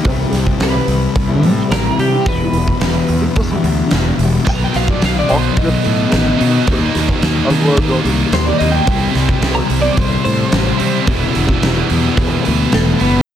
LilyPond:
<<
  \new Staff \with { instrumentName = "Clean electric guitar" } { \time 4/4 \key c \lydian \tempo 4 = 109 r4 b'2 bes'8 g'8 | b'2 r2 | bes''16 g''16 f''16 d''16 f''16 d''16 c''8 dis''2~ | dis''4 r2 c''16 d''16 ees''16 g''16~ |
g''4~ g''16 bes''16 g''16 d''16 c''8 c''4. | r2. <a a'>8 <b b'>8 | }
  \new Staff \with { instrumentName = "Clean electric guitar" } { \clef bass \time 4/4 \key c \lydian <c e g c' e'>8 <e g c' e'>8 <c e g c' e'>16 <g c' e'>8. r16 <g c' e'>16 <e g c' e'>8 <c e g c' e'>16 <g c' e'>16 <e g c' e'>16 <g c' e'>16 | <e, b, e g b e'>8 <e g b e'>8 <e, b, e g b e'>16 <e g b e'>8. r16 <e g b e'>16 <e g b e'>8 <e, b, e g b e'>16 <e g b e'>16 <e g b e'>16 <e g b e'>16 | r1 | r1 |
r1 | r1 | }
  \new Staff \with { instrumentName = "Distorted electric guitar" } { \clef bass \time 4/4 \key c \lydian r1 | r1 | <b, dis fis b dis'>2.~ <b, dis fis b dis'>8 <b, dis fis b dis'>8 | <ees g bes ees'>2.~ <ees g bes ees'>8 <ees g bes ees'>8 |
<c g c' e'>2.~ <c g c' e'>8 <c g c' e'>8 | <e g b e'>2.~ <e g b e'>8 <e g b e'>8 | }
  \new Staff \with { instrumentName = "Distorted electric guitar" } { \clef bass \time 4/4 \key c \lydian <c g c'>1 | <e, b, e>1 | <b, fis b>1 | <ees bes ees'>1 |
<c g c'>1 | <e, b, e>1 | }
  \new Staff \with { instrumentName = "Fingered electric bass" } { \clef bass \time 4/4 \key c \lydian c,8 c,8 c,8 c,8 c,8 a,8 a,,8 c8 | e,,8 e,,8 e,,8 e,8 e,8 d,8 e,,8 e,,8 | b,,8 b,,8 b,,8 b,,8 b,,8 a,8 a,,8 b,8 | ees,8 ees,8 ees,8 ees8 ees8 c,8 ees,8 ees,8 |
c,8 c,8 c,8 c,8 c,8 a,8 a,,8 c8 | e,,8 e,,8 e,,8 e,8 e,8 d,8 e,,8 fis,,8 | }
  \new DrumStaff \with { instrumentName = "Drums" } \drummode { \time 4/4 <hho bd>8 <hho sn>16 bd16 <hho sn>8 hho8 <hho bd>8 hho8 <hho sn>8 hho8 | <hho bd>8 hho16 bd16 <hho sn>8 hho8 <hho bd>8 hho8 <hho sn>8 hho8 | <hho bd>8 <hho sn>16 bd16 <hho sn>8 hho8 <hho bd>8 hho8 <hho sn>8 hho8 | <hho bd>8 <hho sn>16 bd16 <hho sn>8 hho8 <hho bd>8 hho8 <hho sn>8 hho8 |
<hho bd>8 <hho sn>16 bd16 <hho sn>8 hho8 <hho bd>8 hho8 <hho sn>8 hho8 | <hho bd>8 hho16 bd16 <hho sn>8 hho8 <hho bd>8 hho8 <hho sn>8 hho8 | }
>>